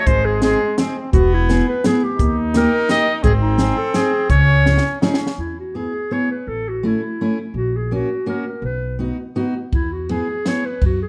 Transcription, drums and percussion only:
0.07 kick medium
0.07 closed hi-hat soft
0.42 snare medium
0.42 closed hi-hat soft
0.78 snare medium
0.78 closed hi-hat medium
1.13 kick medium
1.13 closed hi-hat soft
1.50 snare medium
1.50 closed hi-hat soft
1.84 snare medium
1.84 closed hi-hat medium
2.19 kick medium
2.19 closed hi-hat soft
2.54 snare medium
2.54 closed hi-hat soft
2.89 snare medium
2.89 closed hi-hat medium
3.24 kick medium
3.24 closed hi-hat soft
3.59 snare medium
3.59 closed hi-hat soft
3.94 snare medium
3.94 closed hi-hat soft
4.30 kick medium
4.30 closed hi-hat soft
4.66 snare medium
4.78 snare medium
5.02 snare medium
5.14 snare medium
5.27 snare medium
9.73 kick medium
9.73 ride soft
10.09 ride soft
10.46 snare medium
10.46 ride soft
10.81 kick medium
10.81 ride soft

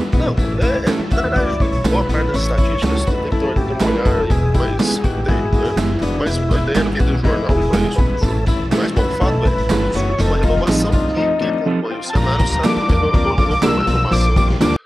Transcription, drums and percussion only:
0.12 kick medium
0.12 closed hi-hat medium
0.12 tambourine soft
0.37 kick loud
0.37 closed hi-hat medium
0.37 tambourine medium
0.61 kick medium
0.61 closed hi-hat medium
0.61 tambourine medium
0.86 snare loud
0.86 clap medium
0.86 closed hi-hat medium
0.86 tambourine medium
1.11 kick medium
1.11 closed hi-hat medium
1.11 tambourine medium
1.36 kick medium
1.36 closed hi-hat medium
1.60 kick medium
1.60 closed hi-hat medium
1.60 tambourine soft
1.72 closed hi-hat medium
1.85 snare loud
1.85 clap loud
1.85 closed hi-hat medium
1.85 tambourine loud
2.09 closed hi-hat medium
2.09 tambourine soft
2.34 closed hi-hat medium
2.34 tambourine medium
2.58 kick medium
2.58 closed hi-hat medium
2.58 tambourine medium
2.83 snare loud
2.83 clap medium
2.83 closed hi-hat medium
2.83 tambourine medium
2.95 closed hi-hat medium
3.07 kick medium
3.07 closed hi-hat medium
3.07 tambourine medium
3.32 kick medium
3.32 closed hi-hat medium
3.56 kick medium
3.56 closed hi-hat medium
3.80 snare loud
3.80 clap loud
3.80 closed hi-hat medium
3.80 tambourine loud
4.05 kick medium
4.05 closed hi-hat medium
4.05 tambourine soft
4.30 kick loud
4.30 closed hi-hat medium
4.30 tambourine medium
4.54 kick medium
4.54 closed hi-hat medium
4.54 tambourine medium
4.79 snare loud
4.79 clap medium
4.79 closed hi-hat medium
4.79 tambourine medium
5.04 kick medium
5.04 closed hi-hat medium
5.04 tambourine medium
5.29 kick medium
5.29 closed hi-hat medium
5.53 kick medium
5.53 closed hi-hat medium
5.53 tambourine soft
5.65 closed hi-hat medium
5.77 snare loud
5.77 clap loud
5.77 closed hi-hat medium
5.77 tambourine loud
6.02 closed hi-hat medium
6.02 tambourine soft
6.26 closed hi-hat medium
6.26 tambourine medium
6.51 kick medium
6.51 snare soft
6.51 closed hi-hat medium
6.51 tambourine medium
6.75 snare loud
6.75 clap medium
6.75 closed hi-hat medium
6.75 tambourine medium
6.99 kick medium
6.99 closed hi-hat medium
6.99 tambourine medium
7.25 kick medium
7.25 closed hi-hat medium
7.49 kick medium
7.49 closed hi-hat medium
7.49 tambourine soft
7.61 closed hi-hat medium
7.73 snare loud
7.73 clap loud
7.73 closed hi-hat medium
7.73 tambourine loud
7.98 kick medium
7.98 closed hi-hat medium
7.98 tambourine soft
8.23 kick loud
8.23 closed hi-hat medium
8.23 tambourine medium
8.46 kick medium
8.46 snare soft
8.46 closed hi-hat medium
8.46 tambourine medium
8.72 snare loud
8.72 clap medium
8.72 closed hi-hat medium
8.72 tambourine medium
8.96 kick medium
8.96 closed hi-hat medium
8.96 tambourine medium
9.21 kick medium
9.21 closed hi-hat medium
9.21 tambourine soft
9.46 kick medium
9.46 closed hi-hat medium
9.46 tambourine soft
9.58 closed hi-hat medium
9.70 snare loud
9.70 clap loud
9.70 closed hi-hat medium
9.70 tambourine loud
9.94 closed hi-hat medium
9.94 tambourine soft
10.19 closed hi-hat medium
10.19 tambourine medium
10.43 kick medium
10.43 snare soft
10.43 closed hi-hat medium
10.43 tambourine medium
10.57 snare soft
10.68 snare loud
10.68 clap medium
10.68 closed hi-hat medium
10.68 tambourine medium
10.92 kick medium
10.92 closed hi-hat medium
10.92 tambourine medium
12.15 kick loud
12.15 crash loud
12.15 tambourine medium
12.39 kick loud
12.39 closed hi-hat medium
12.39 tambourine medium
12.64 snare loud
12.64 clap medium
12.64 closed hi-hat loud
12.64 tambourine medium
12.77 closed hi-hat medium
12.89 kick medium
12.89 closed hi-hat medium
12.89 tambourine medium
13.14 kick loud
13.14 closed hi-hat medium
13.14 tambourine soft
13.38 kick medium
13.38 closed hi-hat medium
13.38 tambourine soft
13.51 closed hi-hat medium
13.63 snare loud
13.63 clap loud
13.63 closed hi-hat medium
13.63 tambourine loud
13.87 closed hi-hat medium
13.87 tambourine soft
14.12 closed hi-hat medium
14.12 tambourine medium
14.36 kick medium
14.36 closed hi-hat medium
14.36 tambourine medium
14.49 snare soft
14.61 snare loud
14.61 clap medium
14.61 closed hi-hat loud
14.61 tambourine loud
14.73 closed hi-hat medium

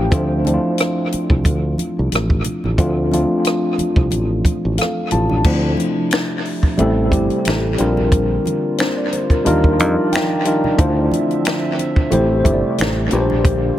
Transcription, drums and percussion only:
0.11 kick loud
0.11 closed hi-hat medium
0.11 muted conga soft
0.45 closed hi-hat medium
0.45 muted conga soft
0.45 high conga medium
0.78 cross-stick loud
0.78 closed hi-hat medium
1.12 closed hi-hat medium
1.30 kick medium
1.44 kick medium
1.44 closed hi-hat medium
1.44 muted conga soft
1.44 high conga medium
1.44 low conga medium
1.78 closed hi-hat medium
1.78 muted conga soft
1.78 high conga medium
2.12 cross-stick loud
2.12 closed hi-hat medium
2.12 high conga soft
2.30 kick medium
2.44 closed hi-hat medium
2.44 low conga medium
2.64 low conga medium
2.78 kick loud
2.78 closed hi-hat medium
3.11 closed hi-hat medium
3.11 high conga medium
3.45 cross-stick medium
3.45 closed hi-hat medium
3.45 muted conga soft
3.78 closed hi-hat medium
3.78 muted conga soft
3.78 high conga soft
3.96 kick medium
4.11 closed hi-hat medium
4.11 high conga medium
4.11 low conga medium
4.44 kick medium
4.44 closed hi-hat medium
4.44 muted conga soft
4.44 high conga medium
4.78 cross-stick loud
4.78 closed hi-hat medium
4.78 muted conga soft
4.78 high conga soft
5.11 closed hi-hat medium
5.11 low conga medium
5.29 low conga medium
5.44 kick loud
5.44 crash medium
5.44 muted conga soft
5.77 closed hi-hat soft
5.77 high conga medium
6.11 finger snap medium
6.11 snare loud
6.11 closed hi-hat medium
6.45 open hi-hat soft
6.63 kick medium
6.78 closed hi-hat medium
6.78 muted conga soft
6.78 high conga medium
6.78 low conga medium
7.11 kick medium
7.11 closed hi-hat medium
7.11 high conga medium
7.30 closed hi-hat soft
7.45 finger snap medium
7.45 snare medium
7.45 closed hi-hat medium
7.45 muted conga soft
7.45 high conga medium
7.78 closed hi-hat medium
7.78 muted conga soft
7.97 low conga medium
8.12 kick loud
8.12 closed hi-hat medium
8.12 muted conga soft
8.46 closed hi-hat medium
8.46 muted conga soft
8.46 high conga medium
8.78 finger snap medium
8.78 snare loud
8.78 closed hi-hat medium
8.78 muted conga soft
9.13 closed hi-hat medium
9.13 muted conga soft
9.30 kick medium
9.30 closed hi-hat soft
9.46 closed hi-hat medium
9.46 muted conga soft
9.46 high conga medium
9.46 low conga medium
9.64 kick medium
9.79 closed hi-hat medium
9.79 high conga medium
10.12 finger snap medium
10.12 snare loud
10.12 closed hi-hat medium
10.12 high conga medium
10.45 closed hi-hat medium
10.45 muted conga soft
10.64 low conga medium
10.79 kick loud
10.79 closed hi-hat medium
11.12 closed hi-hat medium
11.12 muted conga soft
11.12 high conga medium
11.31 closed hi-hat soft
11.45 finger snap medium
11.45 snare loud
11.45 closed hi-hat medium
11.45 muted conga soft
11.79 closed hi-hat medium
11.79 muted conga soft
11.96 kick medium
12.12 closed hi-hat medium
12.12 muted conga soft
12.12 high conga medium
12.12 low conga medium
12.45 kick medium
12.45 closed hi-hat medium
12.45 muted conga soft
12.45 high conga medium
12.78 finger snap medium
12.78 snare loud
12.78 closed hi-hat medium
12.78 high conga medium
13.11 closed hi-hat medium
13.11 muted conga soft
13.30 low conga medium
13.45 kick loud
13.45 closed hi-hat medium

